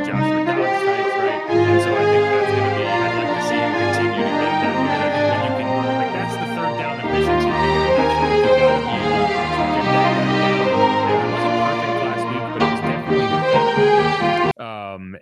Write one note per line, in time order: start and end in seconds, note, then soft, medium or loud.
0.00 0.12 D4 medium
0.12 0.48 C2 medium
0.12 0.45 D#4 medium
0.46 0.51 F4 medium
0.57 0.91 G4 medium
0.57 1.24 G4 medium
0.57 0.91 C5 medium
0.57 0.91 D#5 medium
1.01 1.36 G4 medium
1.01 1.37 C5 medium
1.01 1.36 D#5 medium
1.26 1.48 D#4 medium
1.48 1.88 G#1 medium
1.48 1.93 F4 medium
1.48 1.69 G#4 medium
1.48 1.69 D#5 medium
1.48 1.70 G#5 medium
1.71 1.94 C5 medium
1.71 1.93 F5 soft
1.71 1.94 F5 soft
1.93 2.34 G#1 medium
1.93 2.38 G#4 medium
1.93 2.17 G#4 medium
1.93 2.17 D#5 medium
1.93 2.16 G#5 medium
2.17 2.39 C5 soft
2.17 2.39 F5 medium
2.39 2.79 G#1 medium
2.39 2.84 G4 medium
2.39 2.60 G#4 medium
2.39 2.60 D#5 soft
2.39 2.60 G#5 soft
2.61 2.84 C5 soft
2.61 2.84 F5 soft
2.82 3.23 A#1 medium
2.82 3.16 F4 medium
2.82 3.05 F4 medium
2.82 3.04 D5 medium
2.82 3.04 A#5 medium
3.05 3.29 A#4 soft
3.05 3.28 F5 medium
3.05 3.29 F5 soft
3.17 3.28 D#4 medium
3.27 3.68 A#1 medium
3.27 3.72 D4 medium
3.27 3.51 F4 soft
3.27 3.51 D5 medium
3.27 3.51 A#5 soft
3.51 3.73 A#4 medium
3.51 3.73 F5 medium
3.51 3.74 F5 soft
3.72 4.14 G#1 medium
3.72 3.96 F4 medium
3.72 3.95 G#4 soft
3.72 3.95 D5 soft
3.72 3.94 G#5 medium
3.95 4.19 A#4 soft
3.95 4.18 F5 soft
3.95 4.19 F5 soft
4.18 4.59 G1 medium
4.18 4.22 A#3 medium
4.18 4.40 G4 soft
4.18 4.40 D#5 soft
4.18 4.40 A#5 soft
4.30 4.41 D4 medium
4.41 4.64 D#4 medium
4.41 4.64 A#4 soft
4.41 4.64 G5 soft
4.41 4.65 G5 soft
4.63 5.06 G1 medium
4.63 4.76 A#3 medium
4.63 4.88 G4 soft
4.63 4.88 D#5 soft
4.63 4.87 A#5 soft
4.76 4.87 C4 medium
4.87 5.09 D4 medium
4.87 5.11 A#4 soft
4.87 5.12 G5 soft
5.10 5.54 G#1 soft
5.10 5.46 D4 medium
5.10 5.33 G#4 soft
5.10 5.33 D#5 soft
5.10 5.34 G#5 soft
5.35 5.60 C5 soft
5.35 5.60 F5 soft
5.47 5.57 C4 soft
5.58 6.03 A#1 soft
5.58 6.07 C4 medium
5.58 5.83 G4 soft
5.58 5.82 D#5 soft
5.58 5.82 A#5 soft
5.83 6.08 A#4 soft
5.83 6.08 G5 soft
6.07 6.51 A#1 soft
6.07 6.80 A#3 soft
6.07 6.33 G4 soft
6.07 6.33 D#5 soft
6.07 6.32 A#5 soft
6.31 6.56 A#4 soft
6.31 6.56 G5 soft
6.31 6.57 G5 soft
6.55 7.00 A#1 soft
6.55 6.79 F4 soft
6.55 6.80 D5 soft
6.55 6.79 A#5 soft
6.81 7.05 A#4 soft
6.81 7.05 F5 soft
7.04 7.45 D#2 medium
7.04 7.12 A#3 medium
7.04 7.12 D#4 medium
7.04 7.26 G4 medium
7.27 7.35 A#3 soft
7.27 7.36 D#4 soft
7.27 7.50 F4 medium
7.49 7.92 D#2 medium
7.49 7.58 A#3 soft
7.49 7.58 D#4 medium
7.49 7.85 G4 medium
7.49 7.93 A#5 medium
7.74 7.82 A#3 medium
7.74 7.82 D#4 soft
7.85 7.97 C5 medium
7.96 8.38 D#2 medium
7.96 8.05 C4 medium
7.96 8.05 D#4 medium
7.96 8.21 A#4 medium
7.96 8.42 G#5 medium
8.20 8.29 C4 soft
8.20 8.29 D#4 medium
8.20 8.43 G#4 medium
8.43 8.84 D#2 medium
8.43 8.52 G3 medium
8.43 8.52 D#4 medium
8.43 8.66 C5 loud
8.43 8.89 G5 medium
8.67 8.76 G3 medium
8.67 8.76 D#4 medium
8.67 8.89 A#4 medium
8.89 9.29 D#2 medium
8.89 9.30 D#2 medium
8.89 8.99 G3 medium
8.89 8.99 D#4 medium
8.89 9.24 G#4 loud
8.89 9.80 F5 medium
9.13 9.22 G3 medium
9.13 9.21 D#4 medium
9.26 9.36 G4 medium
9.35 9.75 D#2 medium
9.35 9.44 G3 medium
9.35 9.44 D#4 medium
9.35 9.58 F4 medium
9.59 9.67 G3 medium
9.59 9.67 D#4 medium
9.59 9.81 D#4 medium
9.80 10.67 C2 medium
9.80 10.68 C2 medium
9.80 10.23 G3 medium
9.80 10.23 D#4 medium
9.80 10.03 G4 loud
9.80 10.70 D#5 medium
10.04 10.12 F4 medium
10.26 10.70 G3 medium
10.26 10.70 D#4 medium
10.26 10.59 G4 medium
10.61 10.72 C5 medium
10.71 11.18 G#1 medium
10.71 11.18 G#2 medium
10.71 11.17 C4 medium
10.71 11.17 D#4 soft
10.71 11.05 A#4 medium
10.71 11.17 C5 medium
11.07 11.18 G#4 medium
11.17 12.37 A#1 medium
11.17 12.37 A#2 medium
11.17 11.60 A#3 medium
11.17 11.61 D4 medium
11.17 12.35 F4 medium
11.17 12.36 D5 medium
11.66 11.87 A#3 medium
11.89 12.13 G#3 medium
12.12 12.47 A#3 medium
12.49 12.59 D#4 medium
12.59 12.67 D#2 medium
12.59 12.68 D#2 medium
12.59 12.68 A#3 medium
12.59 12.68 D#4 medium
12.59 12.68 G4 medium
12.83 12.91 D#2 medium
12.83 12.92 A#3 soft
12.83 12.92 D#4 soft
12.83 12.91 F4 medium
13.06 13.14 D#2 medium
13.06 13.16 A#3 medium
13.06 13.16 D#4 medium
13.06 13.40 G4 medium
13.06 14.51 G5 medium
13.29 13.37 D#2 medium
13.29 13.38 D#2 medium
13.29 13.38 A#3 medium
13.29 13.39 D#4 medium
13.43 13.53 C5 medium
13.53 13.61 D2 medium
13.53 13.61 G#3 medium
13.53 13.61 A#3 medium
13.53 13.76 A#4 medium
13.75 13.83 D2 medium
13.75 13.84 D2 medium
13.75 13.83 G#3 medium
13.75 13.83 A#3 medium
13.75 13.97 G#4 medium
13.97 14.06 D#2 medium
13.97 14.06 G3 medium
13.97 14.06 A#3 medium
13.97 14.20 G4 loud
14.20 14.28 D#2 medium
14.20 14.29 G3 medium
14.20 14.29 A#3 medium
14.20 14.43 F4 medium
14.43 14.51 D#2 medium
14.43 14.51 G3 medium
14.43 14.51 A#3 medium
14.43 14.51 G4 loud